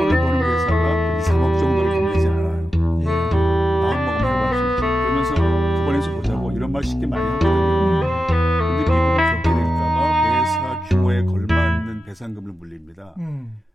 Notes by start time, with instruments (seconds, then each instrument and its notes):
Already playing: tenor saxophone G3
0.10 fretless electric bass E2, tenor saxophone C4
0.41 tenor saxophone B3
0.68 fretless electric bass E2, tenor saxophone A3
1.26 fretless electric bass E2, tenor saxophone G3
2.15 fretless electric bass E2
2.73 fretless electric bass E2
3.04 tenor saxophone A3
3.31 fretless electric bass E2, tenor saxophone G3
3.93 tenor saxophone D4
4.19 fretless electric bass B1, tenor saxophone C4
4.52 tenor saxophone B3
4.78 fretless electric bass B1
4.82 tenor saxophone A3
5.36 fretless electric bass E2, tenor saxophone G3
6.24 fretless electric bass B1
6.83 fretless electric bass B1
7.15 tenor saxophone A3
7.41 fretless electric bass E2, tenor saxophone G3
8.02 tenor saxophone C4
8.28 fretless electric bass E2, tenor saxophone B3
8.60 tenor saxophone A3
8.86 fretless electric bass E2, tenor saxophone C4
9.18 tenor saxophone E4
9.44 fretless electric bass E2, tenor saxophone D#4
10.32 fretless electric bass F#2
10.91 fretless electric bass F#2
11.49 fretless electric bass E2, tenor saxophone E4